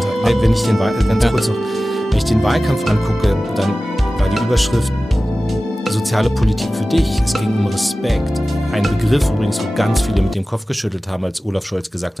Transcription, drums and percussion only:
0.26 closed hi-hat medium
0.45 kick medium
0.64 closed hi-hat medium
1.00 kick medium
1.00 closed hi-hat medium
1.20 kick medium
1.38 cross-stick medium
1.38 closed hi-hat medium
1.75 closed hi-hat soft
2.12 kick loud
2.12 closed hi-hat medium
2.50 closed hi-hat medium
2.86 cross-stick medium
2.86 closed hi-hat medium
3.24 kick medium
3.24 closed hi-hat medium
3.44 cross-stick soft
3.62 closed hi-hat medium
3.98 kick medium
3.98 closed hi-hat medium
4.19 kick medium
4.36 cross-stick loud
4.36 closed hi-hat medium
4.56 kick medium
4.73 closed hi-hat medium
5.11 kick loud
5.11 closed hi-hat medium
5.49 closed hi-hat medium
5.86 cross-stick loud
5.86 closed hi-hat medium
6.23 closed hi-hat soft
6.43 kick medium
6.62 closed hi-hat medium
6.98 kick medium
6.98 closed hi-hat medium
7.18 kick medium
7.35 cross-stick medium
7.35 closed hi-hat medium
7.72 closed hi-hat medium
8.09 kick medium
8.09 closed hi-hat medium
8.48 closed hi-hat medium
8.84 cross-stick medium
8.84 closed hi-hat medium
9.22 kick medium
9.22 closed hi-hat medium
9.59 closed hi-hat medium
9.96 kick medium
9.96 closed hi-hat medium
10.17 kick medium

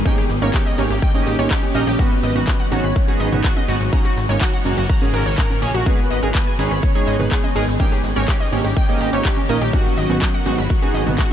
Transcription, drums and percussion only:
0.05 kick loud
0.05 closed hi-hat medium
0.05 high conga loud
0.05 shaker soft
0.18 closed hi-hat soft
0.30 open hi-hat loud
0.30 shaker medium
0.42 closed hi-hat medium
0.42 high conga medium
0.42 shaker soft
0.54 kick loud
0.54 clap loud
0.54 closed hi-hat medium
0.54 shaker soft
0.66 shaker soft
0.78 open hi-hat loud
0.78 high conga loud
0.78 shaker medium
0.90 closed hi-hat medium
0.90 shaker soft
1.02 kick loud
1.02 closed hi-hat medium
1.02 shaker soft
1.15 closed hi-hat soft
1.15 high conga medium
1.26 open hi-hat loud
1.26 shaker medium
1.39 closed hi-hat medium
1.39 shaker soft
1.51 kick loud
1.51 clap loud
1.51 closed hi-hat medium
1.51 shaker soft
1.63 high conga loud
1.75 open hi-hat loud
1.75 shaker medium
1.87 closed hi-hat medium
1.87 shaker soft
1.99 kick loud
1.99 closed hi-hat medium
1.99 high conga medium
1.99 shaker soft
2.11 closed hi-hat soft
2.23 open hi-hat loud
2.23 shaker medium
2.36 closed hi-hat soft
2.36 high conga medium
2.36 shaker soft
2.47 kick loud
2.47 clap loud
2.47 closed hi-hat medium
2.47 shaker soft
2.60 shaker soft
2.72 open hi-hat loud
2.72 high conga loud
2.72 shaker medium
2.84 closed hi-hat soft
2.84 shaker soft
2.96 kick loud
2.96 closed hi-hat medium
2.96 shaker soft
3.08 closed hi-hat soft
3.08 high conga medium
3.20 open hi-hat loud
3.20 shaker medium
3.32 closed hi-hat medium
3.32 mid tom medium
3.32 shaker soft
3.44 kick loud
3.44 clap loud
3.44 closed hi-hat medium
3.44 shaker soft
3.57 high conga loud
3.68 open hi-hat loud
3.68 shaker medium
3.81 closed hi-hat soft
3.81 shaker soft
3.93 kick loud
3.93 closed hi-hat medium
3.93 high conga medium
3.93 shaker soft
4.05 closed hi-hat soft
4.17 open hi-hat loud
4.17 shaker medium
4.29 closed hi-hat soft
4.29 high conga medium
4.29 shaker soft
4.41 kick loud
4.41 clap loud
4.41 closed hi-hat medium
4.41 shaker soft
4.53 closed hi-hat soft
4.53 shaker soft
4.65 open hi-hat loud
4.65 high conga medium
4.65 shaker medium
4.78 closed hi-hat soft
4.78 shaker soft
4.90 kick loud
4.90 closed hi-hat medium
4.90 shaker soft
5.02 closed hi-hat soft
5.02 high conga medium
5.14 open hi-hat loud
5.14 shaker medium
5.26 closed hi-hat medium
5.26 shaker soft
5.38 kick loud
5.38 clap loud
5.38 closed hi-hat medium
5.38 shaker soft
5.50 high conga loud
5.50 shaker soft
5.62 open hi-hat loud
5.62 shaker medium
5.74 closed hi-hat medium
5.74 shaker soft
5.86 kick loud
5.86 closed hi-hat medium
5.86 high conga medium
5.86 shaker soft
5.99 closed hi-hat soft
6.11 open hi-hat loud
6.11 shaker medium
6.23 closed hi-hat soft
6.23 high conga medium
6.23 shaker soft
6.35 kick loud
6.35 clap loud
6.35 closed hi-hat medium
6.35 shaker soft
6.47 shaker soft
6.59 open hi-hat loud
6.59 high conga medium
6.59 shaker medium
6.71 closed hi-hat soft
6.71 shaker soft
6.83 kick loud
6.83 closed hi-hat medium
6.83 shaker soft
6.95 closed hi-hat soft
6.95 high conga medium
7.07 open hi-hat loud
7.07 shaker medium
7.20 closed hi-hat medium
7.20 mid tom medium
7.20 shaker soft
7.31 kick loud
7.31 clap loud
7.31 closed hi-hat medium
7.31 shaker soft
7.44 high conga medium
7.56 open hi-hat loud
7.56 shaker medium
7.68 closed hi-hat medium
7.68 shaker soft
7.80 kick loud
7.80 closed hi-hat medium
7.80 high conga medium
7.80 shaker soft
7.92 closed hi-hat soft
8.04 open hi-hat loud
8.04 shaker medium
8.16 closed hi-hat soft
8.16 high conga medium
8.16 shaker soft
8.28 kick loud
8.28 clap loud
8.28 closed hi-hat medium
8.28 shaker soft
8.41 shaker soft
8.52 open hi-hat loud
8.52 high conga medium
8.52 shaker medium
8.65 closed hi-hat medium
8.65 shaker soft
8.77 kick loud
8.77 closed hi-hat medium
8.77 shaker soft
8.89 closed hi-hat soft
8.89 high conga medium
9.01 open hi-hat loud
9.01 shaker medium
9.13 closed hi-hat medium
9.13 shaker soft
9.25 kick loud
9.25 clap loud
9.25 closed hi-hat medium
9.25 shaker soft
9.37 high conga medium
9.49 open hi-hat loud
9.49 shaker medium
9.62 closed hi-hat medium
9.62 shaker soft
9.73 kick loud
9.73 closed hi-hat medium
9.73 high conga medium
9.73 shaker soft
9.86 closed hi-hat soft
9.98 open hi-hat loud
9.98 shaker medium
10.10 closed hi-hat medium
10.10 high conga medium
10.10 shaker soft
10.22 kick loud
10.22 clap loud
10.22 closed hi-hat medium
10.22 shaker soft
10.34 shaker soft
10.46 open hi-hat loud
10.46 high conga medium
10.46 shaker medium
10.58 closed hi-hat medium
10.58 shaker soft
10.70 kick loud
10.70 closed hi-hat medium
10.70 shaker soft
10.82 closed hi-hat soft
10.82 high conga medium
10.94 open hi-hat loud
10.94 shaker medium
11.07 closed hi-hat medium
11.07 mid tom medium
11.07 shaker soft
11.19 kick loud
11.19 clap loud
11.19 closed hi-hat medium
11.19 shaker soft

